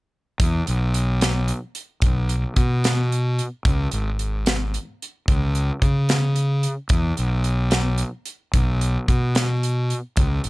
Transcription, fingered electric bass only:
0.41 0.61 E2 medium
0.68 1.51 B1 medium
2.02 2.44 B1 medium
2.56 3.40 B2 medium
3.65 3.86 C#2 medium
3.93 4.76 G#1 medium
5.28 5.70 C#2 medium
5.82 6.66 C#3 medium
6.90 7.11 E2 medium
7.19 8.02 B1 medium
8.54 8.96 B1 medium
9.09 9.92 B2 medium
10.18 10.39 C#2 loud
10.45 10.49 G#1 medium

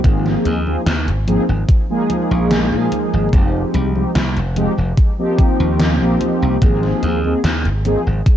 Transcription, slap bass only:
0.04 0.34 G#1 loud
0.46 0.76 D#2 medium
0.86 1.09 D#2 loud
1.08 1.37 G#1 medium
1.49 1.63 G#1 medium
2.31 2.74 A#1 loud
2.72 2.86 A#2 loud
3.13 3.28 G#1 medium
3.33 3.63 F1 loud
3.74 4.04 C2 medium
4.15 4.38 C2 loud
4.37 4.66 F1 medium
4.78 4.92 F1 medium
5.60 6.01 D#2 loud
6.01 6.15 A#1 loud
6.42 6.56 C2 medium
6.62 6.92 G#1 loud
7.03 7.33 D#2 medium
7.44 7.67 D#2 loud
7.65 7.95 G#1 medium
8.07 8.21 G#1 medium

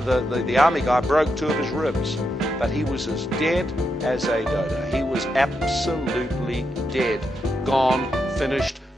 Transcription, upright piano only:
0.00 0.32 C5 soft
0.00 0.32 E5 medium
0.10 0.28 G3 loud
0.10 0.28 C4 loud
0.10 0.29 E4 medium
0.10 0.29 A4 loud
0.33 0.51 G3 loud
0.33 0.51 C4 medium
0.33 0.52 E4 medium
0.33 0.52 A4 loud
0.56 0.74 G3 medium
0.56 0.74 C4 medium
0.56 0.75 E4 medium
0.56 0.75 C5 medium
0.79 0.97 G3 medium
0.79 0.97 C4 medium
0.79 0.97 E4 medium
0.79 0.98 A4 medium
1.02 1.20 G3 medium
1.02 1.20 C4 medium
1.02 1.20 E4 medium
1.02 1.21 A4 medium
1.24 1.43 G3 medium
1.24 1.43 C4 medium
1.24 1.43 E4 medium
1.24 1.43 A4 medium
1.48 1.66 G3 loud
1.48 1.66 C4 loud
1.48 1.66 E4 loud
1.48 1.67 A4 loud
1.70 1.89 G3 medium
1.70 1.89 C4 medium
1.70 1.89 E4 medium
1.70 1.89 A4 medium
1.94 2.12 G3 loud
1.94 2.12 C4 medium
1.94 2.12 E4 medium
1.94 2.13 A4 loud
2.17 2.35 G3 medium
2.17 2.35 C4 medium
2.17 2.35 E4 medium
2.17 2.36 A4 loud
2.40 2.58 G3 medium
2.40 2.58 C4 medium
2.40 2.58 E4 medium
2.40 2.59 A4 medium
2.63 2.81 G3 medium
2.63 2.81 C4 medium
2.63 2.81 E4 medium
2.63 2.82 A4 medium
2.85 3.03 G3 medium
2.85 3.04 C4 medium
2.85 3.04 E4 medium
2.85 3.04 A4 medium
3.08 3.27 G3 medium
3.08 3.27 C4 medium
3.08 3.27 E4 medium
3.08 3.27 A4 medium
3.32 3.50 G3 loud
3.32 3.50 C4 loud
3.32 3.50 E4 loud
3.32 3.50 A4 loud
3.55 3.73 G3 medium
3.55 3.73 C4 medium
3.55 3.73 E4 medium
3.55 3.73 A4 medium
3.77 3.95 F3 loud
3.77 3.96 C4 medium
3.77 3.96 D4 medium
3.77 3.96 A4 loud
4.00 4.18 F3 loud
4.00 4.19 C4 medium
4.00 4.19 D4 medium
4.00 4.19 A4 loud
4.22 4.41 F3 medium
4.22 4.41 C4 medium
4.22 4.41 D4 medium
4.22 4.41 A4 medium
4.47 4.64 F3 medium
4.47 4.64 C4 medium
4.47 4.65 D4 medium
4.47 4.65 A4 medium
4.70 4.88 F3 medium
4.70 4.88 C4 medium
4.70 4.88 D4 medium
4.70 4.88 E4 medium
4.92 5.10 F3 medium
4.92 5.10 C4 medium
4.92 5.10 D4 medium
4.92 5.11 A4 medium
5.16 5.33 F3 medium
5.16 5.33 C4 medium
5.16 5.34 D4 medium
5.16 5.34 G4 loud
5.39 5.56 F3 medium
5.39 5.56 C4 medium
5.39 5.57 D4 medium
5.39 5.57 A4 medium
5.60 5.78 F3 medium
5.60 5.79 C4 medium
5.60 5.79 D4 medium
5.60 5.79 A4 medium
5.83 6.01 F3 medium
5.83 6.02 C4 medium
5.83 6.02 D4 medium
5.83 6.02 A4 medium
6.06 6.24 F3 medium
6.06 6.25 C4 medium
6.06 6.25 D4 medium
6.06 6.25 A4 medium
6.29 6.47 F3 medium
6.29 6.48 C4 medium
6.29 6.48 D4 medium
6.29 6.48 G4 medium
6.52 6.70 F3 medium
6.52 6.70 C4 medium
6.52 6.71 D4 medium
6.52 6.71 A4 medium
6.75 6.93 F3 medium
6.75 6.93 C4 medium
6.75 6.94 D4 medium
6.75 6.94 A4 medium
6.98 7.20 C5 medium
7.22 7.66 B4 medium
7.22 7.65 D5 medium
7.43 7.61 F3 loud
7.43 7.62 B3 loud
7.43 7.62 D4 medium
7.43 7.62 G4 loud
7.66 7.84 F3 medium
7.66 7.85 B3 medium
7.66 7.85 D4 medium
7.66 7.85 G4 loud
7.89 8.07 F3 medium
7.89 8.08 B3 medium
7.89 8.08 D4 medium
7.89 8.08 G4 loud
8.12 8.30 F3 medium
8.12 8.30 B3 medium
8.12 8.30 D4 medium
8.12 8.31 G4 medium
8.35 8.53 F3 medium
8.35 8.53 B3 medium
8.35 8.53 D4 medium
8.35 8.54 G4 medium
8.57 8.68 F3 medium
8.57 8.68 B3 medium
8.57 8.68 D4 medium
8.57 8.68 G4 medium

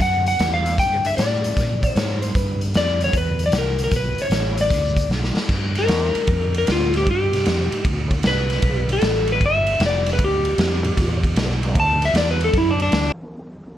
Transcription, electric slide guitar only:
0.02 0.26 F#5 loud
0.28 0.53 F#5 medium
0.54 0.79 F5 medium
0.79 1.06 G5 medium
1.06 1.17 E5 medium
1.17 1.88 D5 medium
1.88 2.19 C5 medium
2.77 3.03 D5 loud
3.04 3.17 C#5 loud
3.17 3.43 B4 medium
3.46 3.57 D5 loud
3.58 3.83 A#4 medium
3.84 3.96 A#4 medium
3.96 4.21 B4 medium
4.22 4.61 C#5 medium
4.61 5.09 D5 loud
5.79 6.54 A#4 medium
6.58 6.69 A#4 medium
6.72 6.95 F4 medium
6.97 7.08 G4 medium
7.11 7.85 G4 medium
8.27 8.89 B4 loud
8.93 9.29 A4 medium
9.32 9.43 B4 medium
9.46 9.82 E5 medium
9.86 10.09 D5 medium
10.13 10.23 B4 medium
10.24 11.36 G4 medium
11.80 12.04 A5 medium
12.05 12.17 E5 medium
12.17 12.29 D5 medium
12.31 12.42 B4 medium
12.44 12.56 A4 medium
12.58 12.69 E4 medium
12.71 12.81 D4 medium
12.82 13.12 D4 loud

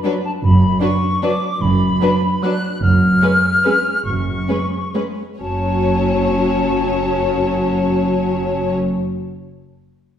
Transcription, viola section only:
0.04 0.12 F#3 soft
0.81 0.89 F#3 soft
1.22 1.30 F#3 soft
2.00 2.08 F#3 soft
2.43 2.51 F#3 soft
3.23 3.31 G#3 soft
3.65 3.73 G#3 soft
4.49 4.57 G#3 soft
4.95 5.03 G#3 soft
5.40 8.75 F#3 soft

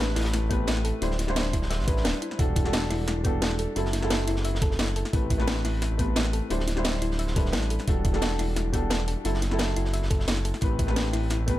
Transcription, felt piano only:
0.00 0.49 A3 loud
0.00 0.50 C4 medium
0.00 0.51 G4 medium
0.00 0.52 B4 loud
0.49 0.99 A3 medium
0.49 1.00 C4 medium
0.49 1.00 G4 medium
0.49 1.01 B4 loud
1.01 1.12 G3 medium
1.01 1.13 D4 medium
1.01 1.13 E4 medium
1.01 1.13 C5 medium
1.27 1.85 G3 medium
1.27 1.86 D4 medium
1.27 1.86 E4 medium
1.27 1.87 C5 loud
1.87 2.04 G3 medium
1.87 2.04 D4 medium
1.87 2.04 E4 medium
1.87 2.04 B4 medium
2.38 2.62 G3 medium
2.38 2.63 D4 medium
2.38 2.63 F#4 medium
2.38 2.63 A4 loud
2.64 3.22 G3 loud
2.64 3.23 D4 medium
2.64 3.23 F#4 medium
2.64 3.24 A4 loud
3.23 3.74 G3 medium
3.23 3.74 D4 medium
3.23 3.75 F#4 medium
3.23 3.75 A4 loud
3.75 3.86 F#3 medium
3.75 3.87 C4 medium
3.75 3.87 E4 medium
3.75 3.87 A4 medium
4.01 5.11 F#3 medium
4.01 5.11 C4 medium
4.01 5.12 E4 medium
4.01 5.12 A4 loud
5.13 5.36 A3 medium
5.13 5.37 C4 medium
5.13 5.38 G4 medium
5.13 5.38 B4 medium
5.38 5.96 A3 loud
5.38 5.97 C4 medium
5.38 5.97 G4 medium
5.38 5.98 B4 loud
5.97 6.48 A3 medium
5.97 6.48 C4 medium
5.97 6.49 G4 medium
5.97 6.49 B4 loud
6.50 6.61 G3 medium
6.50 6.61 D4 medium
6.50 6.61 E4 medium
6.50 6.62 C5 medium
6.75 7.34 G3 medium
6.75 7.34 D4 medium
6.75 7.35 E4 medium
6.75 7.35 C5 loud
7.36 7.52 G3 medium
7.36 7.52 D4 medium
7.36 7.53 E4 medium
7.36 7.53 B4 medium
7.87 8.11 G3 medium
7.87 8.12 D4 medium
7.87 8.12 F#4 medium
7.87 8.12 A4 medium
8.12 8.70 G3 medium
8.12 8.71 D4 medium
8.12 8.72 F#4 medium
8.12 8.72 A4 loud
8.72 9.22 G3 medium
8.72 9.23 D4 medium
8.72 9.23 F#4 medium
8.72 9.24 A4 loud
9.24 9.35 F#3 medium
9.24 9.35 C4 medium
9.24 9.36 E4 medium
9.24 9.36 A4 medium
9.50 10.59 F#3 medium
9.50 10.60 C4 medium
9.50 10.60 E4 medium
9.50 10.61 A4 loud
10.61 10.85 A3 medium
10.61 10.86 C4 medium
10.61 10.86 G4 medium
10.61 10.87 B4 medium
10.87 11.45 A3 loud
10.87 11.45 C4 medium
10.87 11.46 G4 medium
10.87 11.46 B4 loud
11.46 11.59 A3 medium
11.46 11.59 C4 medium
11.46 11.59 G4 medium
11.46 11.59 B4 loud

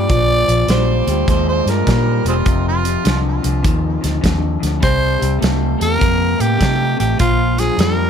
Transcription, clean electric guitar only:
0.08 0.44 A#2 medium
0.08 0.44 F3 medium
0.47 0.66 A#2 medium
0.47 0.66 F3 medium
0.68 1.03 A#2 medium
0.68 1.04 G3 medium
1.08 1.26 A#2 medium
1.08 1.26 G3 medium
1.27 1.63 A#2 medium
1.27 1.63 G#3 medium
1.67 1.85 A#2 medium
1.67 1.85 G#3 medium
1.87 2.22 A#2 medium
1.87 2.22 G3 medium
2.26 2.44 A#2 medium
2.26 2.44 G3 medium
2.45 2.81 F2 medium
2.45 2.81 C3 loud
2.84 3.02 F2 medium
2.84 3.03 C3 medium
3.04 3.39 F2 medium
3.04 3.40 D3 medium
3.42 3.62 F2 medium
3.42 3.62 D3 medium
3.63 3.99 F2 medium
3.63 3.99 D#3 medium
4.01 4.20 F2 medium
4.01 4.21 D#3 medium
4.21 4.57 F2 medium
4.21 4.58 D3 medium
4.59 4.79 F2 medium
4.59 4.80 D3 medium
4.80 5.16 C3 medium
4.80 5.16 G3 loud
5.19 5.38 C3 medium
5.19 5.39 G3 medium
5.39 5.75 C3 medium
5.39 5.75 A3 medium
5.77 5.97 C3 medium
5.77 5.98 A3 medium
5.98 6.35 C3 medium
5.98 6.35 A#3 medium
6.37 6.57 C3 medium
6.37 6.57 A#3 medium
6.58 6.94 C3 medium
6.58 6.94 A3 medium
6.97 7.16 C3 medium
6.97 7.17 A3 medium
7.18 7.53 A#2 medium
7.18 7.54 F3 medium
7.57 7.75 A#2 medium
7.57 7.76 F3 medium
7.77 8.09 A#2 medium
7.77 8.09 G3 medium

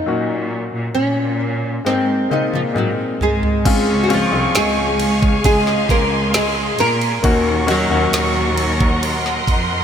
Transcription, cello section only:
0.07 0.70 A#2 medium
0.74 0.95 A#2 medium
0.96 1.82 A#2 medium
1.86 2.28 G#2 medium
2.31 3.17 A#2 medium
3.21 3.62 G#2 medium
3.65 4.29 C#2 loud
4.33 4.54 C2 medium
4.56 5.41 C#2 loud
5.45 6.75 C#2 loud
6.79 7.21 A#2 medium
7.24 7.87 D#2 loud
7.91 8.12 D#2 loud
8.13 9.44 D#2 loud
9.47 9.84 F2 medium

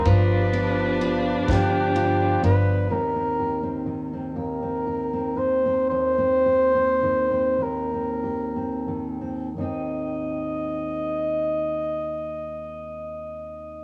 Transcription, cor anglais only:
0.00 0.10 A#4 medium
0.09 1.50 B4 loud
1.51 2.41 G4 medium
2.45 2.93 B4 medium
2.91 3.87 A#4 medium
4.38 5.39 A#4 medium
5.38 5.89 C5 medium
5.90 7.64 C5 loud
7.63 9.06 A#4 medium
9.60 13.84 D#5 medium

